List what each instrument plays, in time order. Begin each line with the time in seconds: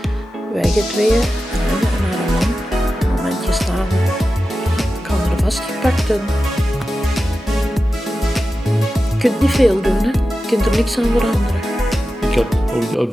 Already playing: noise sweep
0.04 synth keys A3 C#4 E4 G#4 A5, finger snap, kick
0.34 synth keys A3 C#4 E4 G#4
0.64 analog synth bass E1, supersaw synth E3 B3 D#4 G#4, synth keys G#3 B3 D#4 E4 G#4, kick, closed hi-hat, crash, tambourine, downlifter, shaker
0.80 supersaw synth E4 E5, closed hi-hat, shaker
0.93 synth keys G#3 B3 D#4 E4 F#4, open hi-hat, tambourine, shaker
1.09 analog synth bass G#1, supersaw synth C#4 C#5, closed hi-hat, shaker
1.23 synth keys G#3 B3 D#4 E4 G#4, supersaw synth D#4 D#5, kick, snare, clap, closed hi-hat, tambourine, shaker
1.39 closed hi-hat, shaker
1.53 analog synth bass E1, synth keys G#3 B3 D#4 E4 G#4, open hi-hat, tambourine, shaker
1.69 supersaw synth C#4 C#5, closed hi-hat, shaker
1.82 analog synth bass E2, synth keys G#3 B3 D#4 E4 G#4, supersaw synth B3 B4, kick, closed hi-hat, tambourine, shaker
1.98 analog synth bass E2, closed hi-hat, shaker
2.12 synth keys G#3 B3 D#4 E4 F#4, open hi-hat, tambourine, shaker
2.28 analog synth bass E1, supersaw synth B3 B4, closed hi-hat, shaker
2.42 analog synth bass G#1, synth keys G#3 B3 D#4 E4 G#4, supersaw synth C#4 C#5, kick, snare, clap, closed hi-hat, tambourine, shaker
2.58 closed hi-hat, shaker
2.71 analog synth bass F1, synth keys G#3 B3 D#4 E4 F#4, supersaw synth D#4 D#5, open hi-hat, tambourine, shaker
2.87 closed hi-hat, shaker
3.01 analog synth bass F#1, supersaw synth E3 F#3 C#4 A4, synth keys A3 C#4 E4 F#4 A4, kick, closed hi-hat, tambourine, shaker
3.17 supersaw synth E4 E5, closed hi-hat, shaker
3.31 synth keys A3 C#4 E4 F#4 A4, open hi-hat, tambourine, shaker
3.47 analog synth bass F#1, supersaw synth E4 E5, closed hi-hat, shaker
3.61 synth keys A3 C#4 E4 F#4 A4, supersaw synth E4 E5, kick, snare, clap, closed hi-hat, tambourine, shaker
3.76 analog synth bass F#1, closed hi-hat, shaker
3.90 analog synth bass F#2, synth keys A3 C#4 E4 F#4 A4, open hi-hat, tambourine, shaker
4.06 supersaw synth C#4 C#5, closed hi-hat, shaker
4.20 analog synth bass F#2, synth keys A3 C#4 E4 F#4 A4, supersaw synth E4 E5, kick, closed hi-hat, tambourine, shaker
4.36 analog synth bass F#2, closed hi-hat, shaker
4.50 synth keys A3 C#4 E4 F#4 G#4, open hi-hat, tambourine, shaker
4.66 analog synth bass E2, supersaw synth A3 A4, closed hi-hat, shaker
4.79 analog synth bass F#2, synth keys A3 C#4 E4 F#4 A4, supersaw synth C#4 C#5, kick, snare, clap, closed hi-hat, tambourine, shaker
4.95 closed hi-hat, shaker
5.09 analog synth bass C#2, supersaw synth C#3 D#4 D#5, synth keys G#3 C#4 D#4 E4 G#4, open hi-hat, tambourine, shaker
5.25 analog synth bass C2, closed hi-hat, shaker
5.39 analog synth bass C#2, kick, closed hi-hat, shaker
5.55 supersaw synth E4 E5, closed hi-hat, shaker
5.68 synth keys G#3 C#4 D#4 E4 B4, open hi-hat, tambourine, shaker
5.84 analog synth bass E2, supersaw synth C#4 C#5, closed hi-hat, shaker
5.98 synth keys G#3 C#4 D#4 E4 G#4, supersaw synth D#4 D#5, kick, snare, clap, closed hi-hat, tambourine, shaker
6.14 closed hi-hat, shaker
6.28 analog synth bass C#2, synth keys G#3 C#4 D#4 E4 G#4, open hi-hat, tambourine, shaker
6.44 supersaw synth C#4 C#5, closed hi-hat, shaker
6.57 analog synth bass C#3, synth keys G#3 C#4 D#4 E4 G#4, supersaw synth G#3 G#4, kick, closed hi-hat, tambourine, shaker
6.73 analog synth bass C#3, closed hi-hat, shaker
6.87 synth keys G#3 C#4 D#4 E4 G#4, open hi-hat, tambourine, shaker
7.03 analog synth bass C#2, supersaw synth G#3 G#4, closed hi-hat, shaker
7.17 analog synth bass E2, synth keys G#3 C#4 D#4 E4 G#4, supersaw synth B3 B4, kick, snare, clap, closed hi-hat, tambourine, shaker
7.33 closed hi-hat, shaker
7.47 analog synth bass A1, supersaw synth E3 C#4 G#4 C#5, synth keys G#3 A3 C#4 E4 G#4, open hi-hat, shaker
7.63 closed hi-hat, shaker
7.77 analog synth bass A1, kick, closed hi-hat, shaker
7.93 supersaw synth E4 E5, closed hi-hat, shaker
8.06 synth keys G#3 A3 C#4 E4 G#4, open hi-hat, tambourine, shaker
8.22 analog synth bass A1, supersaw synth E4 E5, closed hi-hat, shaker
8.35 synth keys G#3 A3 C#4 E4 G#4, supersaw synth E4 E5, kick, snare, clap, closed hi-hat, tambourine, shaker
8.52 analog synth bass A1, closed hi-hat, shaker
8.65 analog synth bass A2, synth keys G#3 A3 C#4 E4 G#4, open hi-hat, tambourine, shaker
8.81 supersaw synth C#4 C#5, closed hi-hat, shaker
8.95 analog synth bass A2, synth keys G#3 A3 C#4 E4 G#4, supersaw synth E4 E5, kick, closed hi-hat, tambourine, shaker
9.11 analog synth bass A2, closed hi-hat, shaker
9.25 synth keys G#3 A3 C#4 E4 A4, open hi-hat, tambourine, shaker
9.41 analog synth bass E2, supersaw synth C#4 C#5, closed hi-hat, shaker
9.55 analog synth bass A1, synth keys G#3 A3 C#4 E4 G#4, kick, snare, clap, closed hi-hat, tambourine, shaker
9.71 closed hi-hat, shaker
9.84 analog synth bass D#1, synth keys G#3 A3 C#4 E4 G#4, open hi-hat, tambourine, shaker
10.00 closed hi-hat, shaker
10.14 analog synth bass E1, supersaw synth E3 B3 D#4 G#4, synth keys G#3 B3 D#4 E4 G#4, kick, closed hi-hat, shaker
10.30 supersaw synth E4 E5, closed hi-hat, shaker
10.44 synth keys G#3 B3 D#4 E4 G#4, open hi-hat, tambourine, shaker
10.60 analog synth bass G#1, supersaw synth C#4 C#5, closed hi-hat, shaker
10.73 synth keys G#3 B3 D#4 E4 G#4, supersaw synth D#4 D#5, kick, snare, clap, closed hi-hat, tambourine, shaker
10.90 closed hi-hat, shaker
11.03 analog synth bass E1, synth keys G#3 B3 D#4 E4 G#4, open hi-hat, tambourine, shaker
11.19 supersaw synth C#4 C#5, closed hi-hat, shaker
11.33 analog synth bass E2, synth keys G#3 B3 D#4 E4 G#4, supersaw synth B3 B4, kick, closed hi-hat, tambourine, shaker
11.49 analog synth bass E2, closed hi-hat, shaker
11.63 synth keys G#3 B3 D#4 E4 G#4, open hi-hat, tambourine, shaker
11.79 analog synth bass E1, supersaw synth B3 B4, closed hi-hat, shaker
11.92 analog synth bass G#1, synth keys G#3 B3 D#4 E4 G#4, supersaw synth C#4 C#5, kick, snare, clap, closed hi-hat, tambourine, shaker
12.09 closed hi-hat, shaker
12.22 analog synth bass F1, synth keys G#3 B3 D#4 E4 G#4, supersaw synth D#4 D#5, open hi-hat, tambourine, shaker
12.38 closed hi-hat, shaker
12.52 analog synth bass F#1, supersaw synth E3 F#3 C#4 A4, synth keys A3 C#4 E4 F#4 A4, kick, closed hi-hat, tambourine, shaker
12.68 supersaw synth E4 E5, closed hi-hat, shaker
12.82 synth keys A3 C#4 E4 F#4 A4, open hi-hat, tambourine, shaker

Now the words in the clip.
wij tweeën en Anja en haar man, een momentje staan. Ja, ik had er vastgepakt en... Je kunt niet veel doen, hè. Je kunt er niks aan veranderen. Ik had op